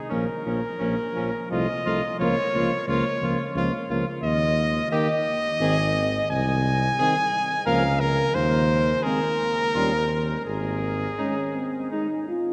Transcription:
Already playing: G#4
0.09 A#1 F3 A#3 C#4 A#4
0.45 A#1 F3 A#3 C#4
0.79 A#1 F3 A#3 C#4
1.14 A#1 F3 A#3 C#4
1.50 C2 F3 A3 F4 D#5
1.84 C2 F3 A3 F4
2.19 C#2 F3 A#3 F4 C#5
2.54 C#2 F3 A#3 F4
2.88 C#2 F3 A#3 F4 C#5
3.21 C#2 F3 A#3 F4
3.55 C#2 F3 A#3 F4
3.89 C#2 F3 A#3 F4
4.22 D#2 D#5
4.91 D#3 A#3 G4 D#5
5.60 G#1 D#3 C4 G#4
6.30 C2 G#5
6.99 D#3 C4 G#4
7.66 C#2 F3 A#3 A#4 F5
8.00 A#4
8.34 D#2 C5
9.02 G#3 C4 G#4 A#4
9.74 D#2 G3 C#4 F4
10.45 G#1 G#4
11.18 G#3 C#4 D#4
11.56 C4
11.91 G#3 D#4
12.28 F4

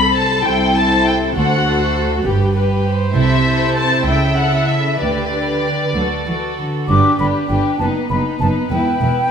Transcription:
Already playing: C2 A4 C5 B5
0.17 A5
0.46 C2 E4 G5
0.77 A4 C5 A5
1.08 G5
1.36 D2 F#4 A4 C5 F#5
1.67 A4 C5
2.25 G1 G2 G4 B4
2.55 G4 B4
2.85 C5
3.14 C2 C3 E4 A4 E5
3.46 E4 A4
3.77 A5
4.06 C#2 C#3 E4 A4 E5 G5
4.37 E4 A4 F#5
4.69 E5
4.99 D2 D3 G4 B4 D5
5.32 G4 B4
5.95 D2 F#3 F#4 A4
6.27 E3 F#4 A4
6.59 D3
6.89 G1 G2 D4 G4 B4 D6
7.19 G1 G2 D4 G4 B4 B5
7.49 G1 G2 D4 G4 B4 G5
7.79 F#1 F#2 B3 D#4 B4 A5
8.10 F#1 F#2 B3 D#4 B4 B5
8.40 F#1 F#2 B3 D#4 B4 A5
8.71 E1 E2 B3 E4 B4 G5
9.01 E1 E2 B3 E4 B4

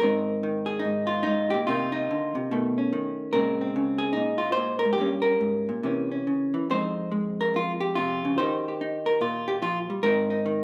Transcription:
0.00 G#2 D#3 C4 A#4
0.04 D#4
0.43 D#3
0.66 G#4
0.79 D#4
0.85 G#2
1.07 F4
1.23 G#2 D#4
1.50 A#2 G4
1.67 C3 D#3 A#3 D#4 F4
1.92 D#4
2.11 D3
2.35 C3
2.51 B2 D#3 A3
2.78 C#4
2.93 D#3
3.33 A#2 C#3 G#3 C4 A#4
3.61 C4
3.76 C#3
3.98 G#4
4.13 A#2 D#4
4.38 F4
4.52 C5
4.57 A#2
4.79 A#4
4.85 G#2
4.93 G4
4.98 G2 G3 A#3 C#4
5.22 A#4
5.41 G#2
5.69 A#2
5.83 C3 E3 A#3 C#4
6.12 C#4
6.27 C#3
6.54 E3
6.70 F2 G#3 C4 D#4 C5
7.12 G#3
7.41 A#4
7.54 F2 F4
7.80 G4
7.95 C3 F4
8.25 C#3
8.38 D#3 D#4 G4 C5
8.68 G4
8.81 D#4
9.06 A#4
9.21 A#2 F4
9.48 G4
9.62 F3 F4
9.90 G3
10.03 G#2 D#3 C4 D#4 A#4
10.30 D#4
10.46 D#3

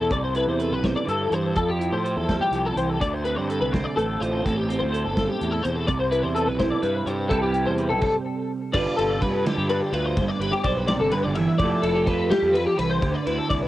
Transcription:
Already playing: B2 C4 A4
0.00 A4
0.10 C2 C3 D5, kick, closed hi-hat
0.24 C5
0.34 E4 B4, closed hi-hat
0.47 E2 C5
0.59 A4 B4, closed hi-hat
0.71 B1 B4
0.83 C3 C5, kick, snare, closed hi-hat
0.96 D5
1.05 G2 D3 A4, closed hi-hat
1.29 G2 E3 C5, closed hi-hat
1.54 F2 F3 A4, kick, closed hi-hat
1.69 G4
1.79 E4, closed hi-hat
1.92 A2 C5
2.04 C5, closed hi-hat
2.16 E2 A4
2.28 G3, kick, snare, closed hi-hat
2.41 G4
2.51 C2 F3, closed hi-hat
2.65 A4
2.76 C2 E3 C5, closed hi-hat
2.89 A4
3.00 D2 D3 D5, kick, closed hi-hat
3.13 C5
3.24 C4 B4, closed hi-hat
3.35 G2 C5
3.49 A4, closed hi-hat
3.61 C2 B4
3.72 C4 C5, kick, snare, closed hi-hat
3.84 D5
3.96 A1 A3 A4, closed hi-hat
4.20 A1 F4 C5, closed hi-hat
4.42 A1 A2 A4, kick, closed hi-hat
4.56 G4
4.69 C4, closed hi-hat
4.79 D2 C5
4.93 A4, closed hi-hat
5.04 G1 A4
5.16 G2, kick, snare, closed hi-hat
5.28 G4
5.38 E2 A2, closed hi-hat
5.51 A4
5.63 E2 B2 C5, closed hi-hat
5.75 A4
5.87 C2 C3 D5, kick, closed hi-hat
5.99 C5
6.11 E4 B4, closed hi-hat
6.22 E2 C5
6.35 A4 B4, closed hi-hat
6.47 B1 B4
6.59 E4 C5, kick, snare, closed hi-hat
6.70 D5
6.82 G2 G3 B4, closed hi-hat
7.06 G2 G4 C5, closed hi-hat
7.29 C2 C3 G3 E4 G4 A4 B4, kick, closed hi-hat
7.42 G4
7.54 E4, closed hi-hat
7.66 E2 C5
7.78 B4, closed hi-hat
7.89 B1 A4
8.01 kick, crash
8.73 G1 G2 G3 D4 F4 B4 D5, kick, crash
8.96 G1 F4 A4, ride
9.21 G2 B4, kick, ride
9.45 D3 G4, snare, ride
9.57 G2
9.69 D4 B4, ride
9.81 G4
9.92 D2 F4 B4, ride
10.04 C5
10.17 G1 G2, kick, ride
10.28 D5
10.39 G1 G4 B4, ride
10.52 G4
10.64 B1 C5 D5, kick, ride
10.76 B4
10.87 C3 D5, snare, ride
10.99 G1 A4
11.11 G2 D3 B4, ride
11.23 G1 D5
11.35 E3 E5, ride
11.58 F1 F3 A3 E4 D5, kick, ride
11.63 G4 A4
11.82 F1 E4 A4, ride
11.95 G4
12.06 F2 A4 B4, kick, ride
12.31 G3 G4, snare, ride
12.42 F2
12.53 F3 B4, ride
12.66 G4
12.77 C2 E3 B4, ride
12.90 C5
13.01 D2 D3, kick, ride
13.14 D5
13.26 D2 E4 B4, ride
13.38 A4
13.50 C2 D5, kick, ride
13.62 B4

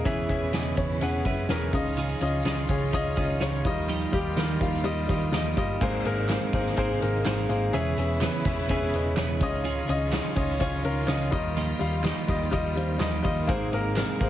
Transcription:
0.05 E1 C#3 E3 G#3 B3 C#4 E4 G#4 B4 E5, kick, closed hi-hat
0.28 E1 B3 C#4 E4 G#4 B4 E5, kick, closed hi-hat
0.53 E1 C#3 E3 B3 C#4 E4 G#4 B4 D#5, snare, closed hi-hat
0.76 E1 C#4 G#4 C#5, kick, closed hi-hat
1.01 E1 B3 C#4 E4 G#4 B4 F#5, closed hi-hat
1.25 F#1 B3 C#4 E4 G#4 B4 E5, kick, closed hi-hat
1.49 E1 C#3 E3 B3 C#4 E4 G#4 A#4 B4, snare, closed hi-hat
1.72 C#2 C#3 D#3 F3 C#4 D#4 F4 G#4 D#5, kick, open hi-hat
1.97 C#3 C#4 D#4 F4 G#4, closed hi-hat
2.09 closed hi-hat
2.21 C#2 C#4 D#4 F4 G#4 D#5, closed hi-hat
2.44 C#2 C#3 C#4 D#4 F4 G#4 D#5, snare, closed hi-hat
2.69 C#2 C#4 F4 G#4, kick, closed hi-hat
2.92 C#2 C#4 D#4 F4 G#4 D#5, kick, closed hi-hat
3.16 C#2 C#4 D#4 F4 G#4 D#5, kick, closed hi-hat
3.40 C#2 C#3 C#4 D#4 F4 G#4 C#5, snare, closed hi-hat
3.64 D#2 D#3 F3 G3 A#3 D#4 F4 G4 D#5, kick, open hi-hat
3.88 D#3 F3 A#3 D#4 G4 D#5, closed hi-hat
4.01 closed hi-hat
4.12 D#2 G3 A#3 D#4 F4 G4 D#5, kick, closed hi-hat
4.36 D#2 D#3 F3 G3 A#3 D#4 F4 G4 A#4 D#5, snare, closed hi-hat
4.60 D#2 G3 F4 F5, kick, closed hi-hat
4.73 snare
4.84 D#2 G3 A#3 D#4 F4 G4 D#5, closed hi-hat
5.08 D#2 G3 A#3 D#4 F4 G4 D#5, kick, closed hi-hat
5.32 D#2 D#3 F3 G3 A#3 D#4 F4 G4 D#5, snare, closed hi-hat
5.45 closed hi-hat
5.57 G1 G3 A#3 D#4 F4 G4 D#5, kick, closed hi-hat
5.80 G#1 G#2 C3 D#3 G#3 A#3 C4 D#4 G#4 A#4 C5, kick, crash
6.05 G#1 A#3 C4 D#4 G#4 A#4, closed hi-hat
6.29 G#2 G#3 A#3 C4 D#4 G#4 A#4 C5, snare, clap, closed hi-hat
6.53 G#1 A#3 C4 D#4 G#4 A#4 C5, kick, closed hi-hat
6.66 snare
6.77 G#1 A#3 C4 D#4 G#4 A#4 C5, kick, closed hi-hat
7.01 G#1 A#3 G#4 A#4, closed hi-hat
7.25 G#1 G#2 G#3 A#3 C4 D#4 G#4 A#4 C5, snare, clap, closed hi-hat
7.49 G#1 A#3 C4 D#4 G#4 A#4 C5, closed hi-hat
7.73 E1 C#3 E3 G#3 B3 C#4 E4 G#4 B4 E5, closed hi-hat
7.97 E1 B3 C#4 E4 G#4 B4 E5, closed hi-hat
8.21 C#3 E3 B3 C#4 E4 G#4 B4, snare, clap, closed hi-hat
8.45 E1 B3 C#4 E4 G#4 B4 E5, kick, closed hi-hat
8.58 snare
8.68 E1 B3 C#4 E4 G#4 B4 E5, kick, closed hi-hat
8.93 E1 B4 D#5, closed hi-hat
9.16 E1 C#3 E3 B3 E4 G#4 B4 C#5 E5, snare, clap, closed hi-hat
9.40 C#2 C#3 D#3 F3 C#4 D#4 F4 G#4 D#5, kick, closed hi-hat
9.64 C#3 C#4 D#4 F4 G#4, closed hi-hat
9.87 C#2 C#4 D#4 F4 G#4 D#5, closed hi-hat
10.12 C#3 C#4 D#4 F4 G#4 D#5, snare, clap, closed hi-hat
10.35 C#2 C#4 D#4 F4 G#4 D#5, kick, closed hi-hat
10.48 snare
10.59 C#2 C#4 D#4 F4 G#4 C#5, kick, closed hi-hat
10.84 C#2 C#4 F4 A#4, closed hi-hat
11.07 C#2 C#3 C#4 D#4 F4 G#4 D#5, snare, clap, closed hi-hat
11.31 D#2 D#3 G3 A#3 D#4 F4 G4 D#5, kick, closed hi-hat
11.56 D#3 F3 A#3 D#4 G4 D#5, closed hi-hat
11.79 D#2 G3 D#4 F4 G4 D#5 F5, closed hi-hat
11.83 A#3
12.03 D#3 F3 G3 A#3 D#4 F4 G4 D#5, snare, clap, closed hi-hat
12.28 D#2 G3 A#3 D#4 F4 G4 D#5, kick, closed hi-hat
12.41 snare
12.51 D#2 G3 A#3 D#4 F4 G4 D#5, kick, closed hi-hat
12.75 D#2 G3 F4 C5, closed hi-hat
12.98 D#2 D#3 F3 G3 A#3 D#4 F4 G4 D#5, snare, clap, closed hi-hat
13.23 D#2 G3 A#3 D#4 F4 G4 D#5, kick, open hi-hat
13.47 G#1 G#2 C3 G#3 A#3 C4 D#4 G#4 A#4 C5, kick, closed hi-hat
13.72 G#1 A#3 C4 D#4 G#4 A#4, closed hi-hat
13.96 G#2 G#3 A#3 C4 D#4 G#4 A#4, snare, clap, closed hi-hat
14.20 G#1 A#3 C4 D#4 G#4 A#4 C5, kick, closed hi-hat

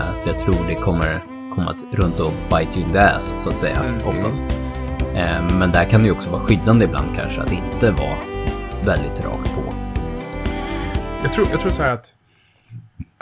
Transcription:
Already playing: A1 A2 A3 E4 C5
0.03 closed hi-hat
0.15 closed hi-hat
0.27 A1, closed hi-hat, floor tom
0.52 A1 A3 E4 B4, kick, snare, closed hi-hat
0.77 A1, closed hi-hat
1.02 kick, crash
1.28 C4
1.78 B3
2.01 E1 E3 G3 D4 E4 B4 D5 G5, kick, crash
2.25 C3 C4 D4, ride
2.38 E1
2.50 E1 B2 G3 B3 D4 E4 B4, kick, snare, ride
2.75 G1 E3 E4, ride
2.88 floor tom, ride
3.00 E1 D3 G3 D4 E4 B4, kick, ride
3.25 E1 D3 D4, ride
3.50 E1 C3 G3 C4 D4 E4 A4, kick, snare, ride
3.75 C2 C3 G3 C4 E4 B4 C5, kick, ride
3.83 C5
4.00 E4, ride
4.24 C4, ride
4.37 C2
4.49 C2 G3 C4 E4 D5, kick, snare, ride
4.63 snare
4.74 C2, ride
4.88 floor tom
4.99 C2 G3 C4 E4 C5, kick, ride
5.24 C2 E4, ride
5.37 ride
5.49 C2 G3 C4 E4 C5, kick, snare, ride
5.73 G1 G2 G3 B3 D4 B4, kick, ride
5.99 ride
6.22 C3 B3 C4, ride
6.36 G1
6.48 G1 B2 G3 B3 D4 B4, kick, snare, ride
6.61 snare
6.71 G1 E3 E4, ride
6.85 floor tom
6.98 G1 D3 G3 B3 D4 B4, kick, ride
7.21 G1 C3 C4, ride
7.46 G1 B2 G3 B3 D4 G4, kick, snare, ride
7.72 G1 G2 D4, floor tom, ride
7.97 G1 G3 B3 D4 B4, kick, ride
8.22 G4, ride
8.34 G1
8.47 G1 G3 B3 D4 F4, kick, snare, ride
8.71 B1, ride
8.84 floor tom
8.96 G1 G3 B3 D4 B4, kick, ride
9.21 G1 C4, ride
9.34 ride
9.46 G1 G3 B3 D4 B4, kick, snare, ride
9.71 G1 B3, ride
9.95 E1 E3 G3 D4 E4 B4 D5 G5, kick, ride
10.20 C3 C4 D4, ride
10.33 E1
10.44 E1 B2 G3 B3 D4 E4 G4, kick, snare, ride
10.69 G1 E3 E4, ride
10.83 floor tom
10.94 E1 D3 G3 D4 E4 A4, kick, ride
11.19 E1 D3 D4, ride
11.32 ride
11.44 E1 C3 G3 C4 D4 E4 B4, kick, snare, ride
11.68 C2 C3 G3 C4 E4 C5 G5, kick, floor tom, ride

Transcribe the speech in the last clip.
för jag tror det kommer komma runt och bite you in the ass, så att säga, Mm. oftast. Eh, men där kan det ju också vara skyddande ibland kanske, att inte vara väldigt rakt på. Jag tror, jag tror så här att,